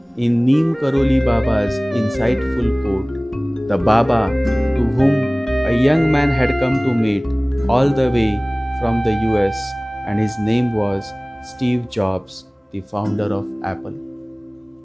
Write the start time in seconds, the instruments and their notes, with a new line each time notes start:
0.50 clarinet G4
0.74 clarinet A#4
0.96 upright bass C2, marimba C4, clarinet C5
1.21 marimba G4
1.44 marimba C4, clarinet D#5
1.67 upright bass G2, marimba G4
1.91 marimba C4, clarinet D5
2.14 upright bass C2, marimba G4, clarinet C5
2.38 marimba C4, clarinet A#4
2.62 upright bass C2, clarinet G#4, marimba G#4
2.85 marimba C#4
3.09 marimba F4
3.32 upright bass G#1, marimba C#4
3.56 marimba G#4
3.80 upright bass C2, marimba C#4, clarinet G4
4.04 marimba G#4, clarinet A#4
4.27 upright bass C2, marimba C4, clarinet C5
4.51 marimba G4
4.76 marimba C4
4.98 upright bass G2, marimba G4, clarinet D#5
5.23 marimba C4
5.46 upright bass C2, marimba G4, clarinet D#5
5.72 marimba C4
5.95 upright bass C2, marimba G#4, clarinet F5
6.21 marimba C#4
6.47 marimba F4
6.72 upright bass G#1, marimba C#4
6.98 marimba G#4
7.24 upright bass C2, marimba C#4
7.52 marimba G#4
7.79 upright bass C2, marimba C4, clarinet G5
7.83 marimba D#4
7.87 marimba G4 C5